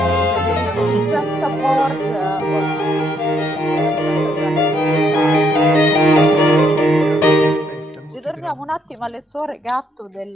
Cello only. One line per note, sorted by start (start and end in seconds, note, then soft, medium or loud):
0.00 0.33 F2 medium
0.36 0.75 F2 medium
0.75 1.15 A#2 medium
1.16 2.17 D#3 medium
2.40 2.75 D#3 medium
2.79 3.14 D#3 medium
3.19 3.53 D#3 medium
3.58 3.93 D#3 medium
3.97 4.32 D#3 medium
4.36 4.71 D#3 medium
4.75 5.10 D#3 medium
5.14 5.50 D#3 loud
5.54 5.90 D#3 loud
5.94 6.31 D#3 loud
6.35 6.73 D#3 loud
6.78 7.17 D#3 medium
7.22 7.45 D#3 loud